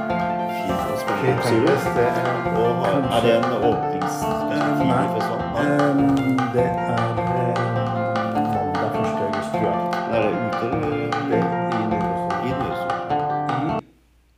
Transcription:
Already playing: kora D3 A3 A#3 C4 D4 F4 A4
0.10 kora F3 F5, calabash thump
0.19 kora G5, calabash click
0.30 kora A5
0.39 kora G5
0.49 kora F5
0.60 kora E5
0.69 kora C4 D5, calabash thump
0.78 kora E5, calabash click
0.88 kora D5
0.98 kora C5
1.07 kora A#4, calabash click
1.17 kora A4
1.27 kora A#2 A#4, calabash thump
1.37 kora C5, calabash click
1.46 kora A#4
1.56 kora A4, calabash click
1.66 kora G4, calabash click
1.76 kora F4
1.85 kora F3 G4, calabash thump
1.96 kora F4, calabash click
2.05 kora E4
2.15 kora F4, calabash click
2.25 kora G4, calabash click
2.35 kora F4, calabash click
2.45 kora F3, calabash thump
2.56 calabash click
2.64 kora D5, calabash click
2.84 kora G4, calabash click
3.03 kora C4, calabash thump, calabash click
3.14 calabash click
3.24 kora F4
3.34 calabash click
3.42 kora D5, calabash click
3.62 kora D3, calabash thump
3.72 calabash click
3.83 kora A4
4.02 kora A#3, calabash click
4.21 kora A3, calabash thump, calabash click
4.31 calabash click
4.41 kora D4
4.61 kora F4, calabash click
4.80 kora F3, calabash thump
4.91 calabash click
5.00 kora D5, calabash click
5.19 kora G4, calabash click
5.39 kora C4, calabash thump, calabash click
5.59 kora F4
5.79 kora D5, calabash click
5.98 kora A#2, calabash thump
6.09 calabash click
6.18 kora F5
6.38 kora G5, calabash click
6.58 kora F3, calabash thump, calabash click
6.77 kora A#4
6.97 kora D5, calabash click
7.17 kora F3, calabash thump
7.27 calabash click
7.36 kora D5, calabash click
7.56 kora G4, calabash click
7.76 kora C4, calabash thump, calabash click
7.87 calabash click
7.96 kora F4
8.06 calabash click
8.16 kora D5, calabash click
8.35 kora D3, calabash thump
8.45 calabash click
8.55 kora A4
8.74 kora A#3, calabash click
8.94 kora A3, calabash thump, calabash click
9.04 calabash click
9.14 kora D4
9.33 calabash click
9.54 kora F3, calabash thump, calabash click
9.64 calabash click
9.73 kora D5, calabash click
9.93 kora G4, calabash click
10.13 kora C4, calabash thump
10.22 calabash click
10.33 kora F4
10.52 kora D5, calabash click
10.63 calabash click
10.72 kora A#2, calabash thump, calabash click
10.83 calabash click
10.92 kora F5
11.12 kora G5, calabash click
11.32 kora F3, calabash thump
11.42 calabash click
11.52 kora A#4
11.62 calabash click
11.72 kora D5, calabash click
11.82 calabash click
11.91 kora F3, calabash thump
12.01 calabash click
12.11 calabash click
12.30 kora G4, calabash click
12.50 kora C4, calabash thump, calabash click
12.61 calabash click
12.70 kora F4
12.80 calabash click
12.90 kora D5, calabash click
13.09 kora D3, calabash thump
13.20 calabash click
13.30 kora G4
13.49 kora A#3, calabash click
13.69 kora A3, calabash thump, calabash click

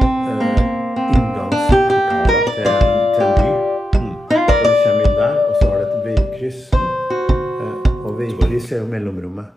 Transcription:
0.01 steel-string acoustic guitar C3 C4, kick
0.40 steel-string acoustic guitar A#3
0.57 steel-string acoustic guitar C3, kick
0.96 steel-string acoustic guitar C4
1.14 steel-string acoustic guitar C3, kick
1.52 steel-string acoustic guitar D4
1.69 steel-string acoustic guitar C3 G4, kick
1.90 steel-string acoustic guitar G4
2.10 steel-string acoustic guitar A#3
2.25 steel-string acoustic guitar G3 A#4, kick
2.47 steel-string acoustic guitar D5
2.65 steel-string acoustic guitar F4 D5
2.81 steel-string acoustic guitar G3, kick
3.20 steel-string acoustic guitar G4
3.37 steel-string acoustic guitar G3, kick
3.93 steel-string acoustic guitar G3, kick
4.30 steel-string acoustic guitar F4 A#4
4.48 steel-string acoustic guitar G3 A#4 D5, kick
4.64 steel-string acoustic guitar D5
5.04 steel-string acoustic guitar G3, kick
5.61 steel-string acoustic guitar G3, kick
6.17 steel-string acoustic guitar G3, kick
6.72 steel-string acoustic guitar D3 C5, kick
7.10 steel-string acoustic guitar F#4
7.29 steel-string acoustic guitar D3, kick
7.85 steel-string acoustic guitar D3, kick
8.41 steel-string acoustic guitar D3, kick

